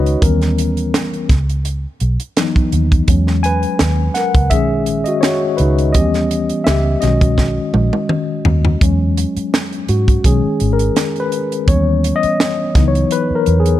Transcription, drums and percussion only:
0.06 closed hi-hat
0.22 kick, closed hi-hat
0.41 snare, closed hi-hat
0.58 closed hi-hat
0.77 closed hi-hat
0.94 snare, closed hi-hat
1.13 closed hi-hat
1.29 kick, snare, closed hi-hat
1.49 closed hi-hat
1.65 closed hi-hat
2.00 closed hi-hat
2.20 closed hi-hat
2.37 snare, closed hi-hat
2.56 kick, closed hi-hat
2.72 closed hi-hat
2.92 kick, closed hi-hat
3.08 kick, closed hi-hat
3.27 snare
3.44 closed hi-hat
3.63 closed hi-hat
3.79 snare, closed hi-hat
4.15 snare, closed hi-hat
4.35 kick, closed hi-hat
4.51 kick, closed hi-hat
4.86 closed hi-hat
5.06 closed hi-hat
5.23 snare, closed hi-hat
5.58 closed hi-hat
5.78 closed hi-hat
5.94 kick, closed hi-hat
6.14 snare, closed hi-hat
6.31 closed hi-hat
6.50 closed hi-hat
6.67 snare, closed hi-hat
7.02 snare, closed hi-hat
7.21 kick, closed hi-hat
7.38 kick, snare
7.74 high tom
7.93 high tom
8.09 mid tom
8.45 floor tom
8.65 floor tom
8.81 kick, closed hi-hat
9.17 closed hi-hat
9.37 closed hi-hat
9.54 snare, closed hi-hat
9.72 closed hi-hat
9.88 closed hi-hat
10.08 kick, closed hi-hat
10.24 kick, closed hi-hat
10.60 closed hi-hat
10.79 closed hi-hat
10.96 snare, closed hi-hat
11.16 closed hi-hat
11.32 closed hi-hat
11.52 closed hi-hat
11.68 kick, closed hi-hat
12.04 closed hi-hat
12.23 closed hi-hat
12.40 snare, closed hi-hat
12.75 kick, snare, closed hi-hat
12.95 closed hi-hat
13.11 closed hi-hat
13.46 closed hi-hat
13.66 closed hi-hat

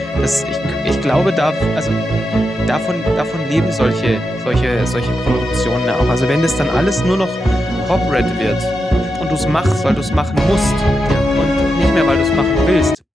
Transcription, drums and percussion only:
4.54 taiko
5.26 taiko
6.00 taiko
7.46 taiko
8.18 taiko
8.91 taiko
9.65 taiko low-mid
9.89 taiko high
10.13 taiko low
10.37 concert bass drum, taiko, crash
10.86 taiko low
11.10 taiko
11.83 taiko
12.08 taiko low
12.56 taiko
12.80 taiko low

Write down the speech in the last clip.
das, ich, ich glaube, da, also davon, davon leben solche, solche, solche Produktionen auch. Also wenn das dann alles nur noch corporate wird und du es machst, weil du es machen musst ja. und nicht mehr, weil du es machen willst.